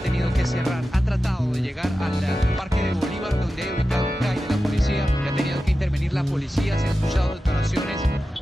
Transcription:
0.00 0.72 D3 medium
0.00 0.72 A3 medium
0.00 0.72 B3 medium
0.00 0.72 C#4 medium
0.00 0.72 F#4 medium
0.06 0.31 B1 medium
0.06 closed hi-hat medium
0.35 0.85 B2 medium
0.35 kick medium
0.35 closed hi-hat medium
0.65 snare loud
0.65 closed hi-hat medium
0.82 snare soft
0.94 1.33 B1 medium
0.94 kick medium
0.94 closed hi-hat medium
1.24 closed hi-hat medium
1.39 1.65 B2 medium
1.54 closed hi-hat medium
1.83 2.33 F#2 medium
1.83 snare medium
1.83 closed hi-hat medium
2.00 2.19 D3 medium
2.00 2.19 A3 medium
2.00 2.19 B3 medium
2.00 2.19 C#4 medium
2.00 2.19 A4 medium
2.13 open hi-hat medium
2.28 2.59 D3 medium
2.28 2.59 A3 medium
2.28 2.59 B3 medium
2.28 2.59 C#4 medium
2.28 2.59 F#4 loud
2.42 2.56 A1 medium
2.42 kick medium
2.42 closed hi-hat medium
2.59 muted fretless electric bass stroke soft
2.71 2.97 F#2 medium
2.71 2.93 D3 medium
2.71 2.93 A3 medium
2.71 2.93 B3 medium
2.71 2.93 C#4 medium
2.71 2.93 E4 loud
2.71 kick medium
2.71 closed hi-hat medium
3.01 3.43 D3 medium
3.01 3.43 A3 medium
3.01 3.43 B3 medium
3.01 3.43 C#4 medium
3.01 3.43 F#4 medium
3.01 snare loud
3.01 closed hi-hat medium
3.31 3.44 B1 medium
3.31 kick medium
3.31 closed hi-hat medium
3.49 snare soft
3.61 3.82 D3 medium
3.61 3.82 A3 medium
3.61 3.82 B3 medium
3.61 3.82 C#4 medium
3.61 3.82 E4 medium
3.61 muted fretless electric bass stroke soft
3.61 closed hi-hat medium
3.78 4.02 B1 medium
3.90 4.51 D3 medium
3.90 4.51 A3 medium
3.90 4.51 B3 medium
3.90 4.51 C#4 medium
3.90 4.51 A4 loud
3.90 4.18 D5 medium
3.90 closed hi-hat medium
4.20 4.33 B2 medium
4.20 4.48 F#5 medium
4.20 snare medium
4.36 muted fretless electric bass stroke soft
4.36 snare medium
4.50 4.81 G#2 medium
4.50 4.78 G#5 medium
4.50 snare medium
4.65 snare medium
4.78 5.04 C#2 medium
4.78 5.61 E3 medium
4.78 5.61 G#3 medium
4.78 5.61 B3 medium
4.78 5.61 C#4 medium
4.78 5.61 D#4 medium
4.78 kick medium
4.78 closed hi-hat medium
5.08 5.58 C#3 medium
5.08 kick medium
5.08 closed hi-hat medium
5.38 snare loud
5.38 closed hi-hat medium
5.55 snare soft
5.67 6.06 C#2 medium
5.67 kick medium
5.67 closed hi-hat medium
5.96 closed hi-hat medium
6.13 6.38 C#3 medium
6.27 closed hi-hat medium
6.56 7.06 G#1 medium
6.56 snare loud
6.56 closed hi-hat medium
6.72 6.92 E3 medium
6.72 6.92 G#3 medium
6.72 6.92 B3 medium
6.72 6.92 C#4 medium
6.72 6.92 E4 medium
6.86 open hi-hat medium
7.02 7.33 E3 medium
7.02 7.33 G#3 medium
7.02 7.33 B3 medium
7.02 7.33 C#4 medium
7.02 7.33 D#4 loud
7.16 7.29 B1 medium
7.16 kick medium
7.16 closed hi-hat medium
7.45 7.71 G#1 medium
7.45 7.67 E3 medium
7.45 7.67 G#3 medium
7.45 7.67 B3 medium
7.45 7.67 C#4 medium
7.45 7.67 F#4 medium
7.45 kick medium
7.45 closed hi-hat medium
7.76 8.17 E3 medium
7.76 8.17 G#3 medium
7.76 8.17 B3 medium
7.76 8.17 C#4 medium
7.76 8.17 D#4 loud
7.76 snare medium
7.76 closed hi-hat medium
8.05 8.18 C#2 medium
8.05 kick medium
8.05 closed hi-hat medium

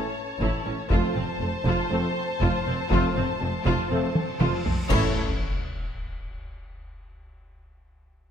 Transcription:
0.00 0.87 C#5 medium
0.00 0.87 A5 medium
0.40 0.48 A1 medium
0.40 0.49 A2 medium
0.40 0.64 E4 medium
0.40 taiko medium
0.65 0.74 A1 medium
0.65 0.74 A2 medium
0.65 0.73 C#4 medium
0.90 0.99 F1 medium
0.90 0.99 F2 medium
0.90 1.10 F3 medium
0.90 1.10 A3 medium
0.90 1.09 C4 medium
0.90 1.14 F4 medium
0.90 1.09 A4 medium
0.90 4.67 C5 medium
0.90 4.67 A5 medium
0.90 taiko loud
1.14 1.25 F1 medium
1.14 1.22 F2 medium
1.14 1.24 C4 medium
1.14 taiko mid soft
1.40 1.49 F1 medium
1.40 1.48 F2 medium
1.40 1.50 A3 medium
1.65 1.74 F1 medium
1.65 1.73 F2 medium
1.65 1.90 F4 medium
1.65 taiko medium
1.90 1.99 F1 medium
1.90 1.99 F2 medium
1.90 2.08 F3 medium
1.90 2.08 A3 medium
1.90 2.08 C4 medium
1.90 1.99 C4 medium
1.90 2.09 A4 medium
2.41 2.49 F1 medium
2.41 2.49 F2 medium
2.41 2.64 F4 medium
2.41 taiko medium
2.66 2.75 F1 medium
2.66 2.74 F2 medium
2.66 2.75 C4 medium
2.91 2.99 F1 loud
2.91 2.99 F2 medium
2.91 3.09 F3 medium
2.91 3.09 A3 medium
2.91 3.09 C4 medium
2.91 3.14 F4 medium
2.91 3.09 A4 medium
2.91 taiko loud
2.91 reverse cymbal medium
3.16 3.25 F1 medium
3.16 3.24 F2 medium
3.16 3.24 C4 medium
3.16 taiko mid medium
3.40 3.50 F1 medium
3.40 3.48 F2 medium
3.40 3.49 A3 medium
3.65 3.74 F1 loud
3.65 3.73 F2 medium
3.65 3.89 F4 medium
3.65 taiko medium
3.90 3.99 F1 medium
3.90 3.99 F2 medium
3.90 4.09 F3 medium
3.90 4.09 A3 medium
3.90 3.98 C4 medium
3.90 4.08 C4 medium
3.90 4.09 A4 medium
4.15 taiko high medium
4.40 4.49 F1 medium
4.40 4.49 F2 medium
4.40 4.64 F4 medium
4.40 taiko high loud
4.65 4.74 F1 medium
4.65 4.74 F2 medium
4.65 4.73 C4 medium
4.65 taiko low medium
4.90 5.19 A1 medium
4.90 5.19 A2 medium
4.90 5.11 E3 medium
4.90 5.11 A3 medium
4.90 5.12 C#4 medium
4.90 5.18 E4 medium
4.90 5.12 A4 medium
4.90 5.19 C#5 medium
4.90 5.19 A5 medium
4.90 concert bass drum medium
4.90 taiko loud
4.90 crash medium
4.90 sub drop medium

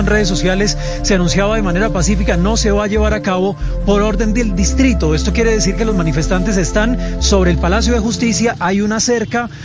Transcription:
0.00 0.16 A1 medium
0.00 3.61 D3 medium
0.00 4.57 D4 medium
0.00 4.47 C5 medium
0.00 3.61 F5 medium
0.20 0.97 D1 medium
1.00 1.47 D1 medium
1.50 1.95 D1 medium
1.98 2.77 A1 medium
2.95 3.11 C2 medium
3.60 4.07 F1 medium
3.60 8.54 F3 medium
3.82 8.54 C4 medium
4.11 4.56 F1 medium
4.15 8.54 A4 medium
4.46 8.54 E5 medium
4.59 5.38 C2 medium
5.41 6.19 F1 medium
6.22 6.68 F1 medium
6.72 7.17 F1 medium
7.20 7.99 C2 medium

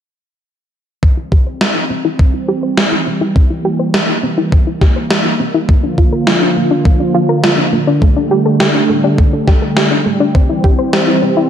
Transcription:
1.03 5.65 E3 medium
1.03 5.65 G3 medium
1.03 3.33 C4 medium
1.03 1.10 C4 medium
1.03 5.65 G4 medium
1.03 kick loud
1.17 1.31 E4 medium
1.32 1.45 G4 medium
1.32 kick medium
1.47 1.59 C5 medium
1.61 1.75 G4 medium
1.61 snare loud
1.76 1.89 E4 medium
1.90 2.03 C4 medium
2.05 2.19 E4 medium
2.19 2.27 C4 medium
2.19 kick loud
2.34 2.48 E4 medium
2.48 2.61 G4 medium
2.63 2.76 C5 medium
2.77 2.91 G4 medium
2.77 snare loud
2.92 3.06 E4 medium
3.07 3.19 C4 medium
3.21 3.35 E4 medium
3.36 7.98 A#3 medium
3.36 3.43 C4 medium
3.36 kick loud
3.50 3.64 E4 medium
3.65 3.78 G4 loud
3.79 3.92 C5 medium
3.94 4.08 G4 medium
3.94 snare loud
4.09 4.22 E4 medium
4.23 4.36 C4 medium
4.38 4.52 E4 loud
4.52 4.60 C4 medium
4.52 kick loud
4.67 4.81 E4 medium
4.81 4.94 G4 loud
4.81 kick loud
4.81 snare soft
4.96 5.09 C5 medium
5.11 5.24 G4 medium
5.11 snare loud
5.25 5.39 E4 medium
5.40 5.52 C4 medium
5.54 5.68 E4 medium
5.69 10.31 D3 medium
5.69 8.00 F3 medium
5.69 5.76 A#3 medium
5.69 8.00 F4 medium
5.69 kick loud
5.83 5.97 D4 medium
5.98 6.11 F4 medium
5.98 kick loud
6.13 6.25 A#4 medium
6.27 6.41 F4 loud
6.27 snare loud
6.42 6.56 D4 medium
6.56 6.69 A#3 medium
6.71 6.85 D4 medium
6.85 6.93 A#3 medium
6.85 kick loud
7.00 7.14 D4 medium
7.14 7.27 F4 loud
7.29 7.42 A#4 medium
7.44 7.57 F4 medium
7.44 snare loud
7.58 7.72 D4 medium
7.73 7.85 A#3 medium
7.87 8.01 D4 medium
8.02 11.49 G3 medium
8.02 10.33 A3 medium
8.02 8.09 A3 medium
8.02 11.49 G4 medium
8.02 kick loud
8.16 8.30 D4 medium
8.31 8.44 G4 medium
8.46 8.58 A4 medium
8.60 8.74 G4 loud
8.60 snare loud
8.75 8.88 D4 medium
8.89 9.02 A3 medium
9.04 9.18 D4 medium
9.18 9.26 A3 medium
9.18 kick loud
9.33 9.47 D4 medium
9.48 9.60 G4 medium
9.48 kick loud
9.48 snare soft
9.62 9.75 A4 medium
9.77 9.90 G4 medium
9.77 snare loud
9.91 10.05 D4 medium
10.06 10.18 A3 medium
10.20 10.34 D4 medium
10.35 11.49 E3 medium
10.35 10.42 C4 medium
10.35 11.49 C4 medium
10.35 kick loud
10.49 10.63 E4 medium
10.64 10.77 G4 medium
10.64 kick loud
10.79 10.91 C5 medium
10.93 11.07 G4 medium
10.93 snare loud
11.08 11.22 E4 medium
11.22 11.35 C4 medium
11.37 11.49 E4 loud

